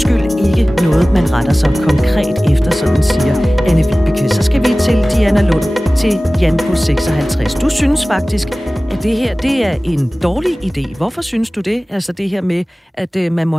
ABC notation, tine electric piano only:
X:1
M:4/4
L:1/16
Q:"Swing 16ths" 1/4=124
K:C#m
V:1 name="Tine electric piano"
[A,DGc]6- [A,DGc] [A,DGc]8- [A,DGc] | [G,Fd]6- [G,Fd] [G,Fd]8- [G,Fd] | [G,Fd]6- [G,Fd] [G,Fd]8- [G,Fd] | [B,Ed]6- [B,Ed] [B,Ed]8- [B,Ed] |
[B,Ed]6- [B,Ed] [B,Ed]8- [B,Ed] | z16 | z16 |]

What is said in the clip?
skyld ikke noget, man retter sig konkret efter, sådan siger Anne Vibeke. Så skal vi til Diana Lund, til Jan på 56. Du synes faktisk, at det her det er en dårlig idé. Hvorfor synes du det? Altså det her med, at øh, man må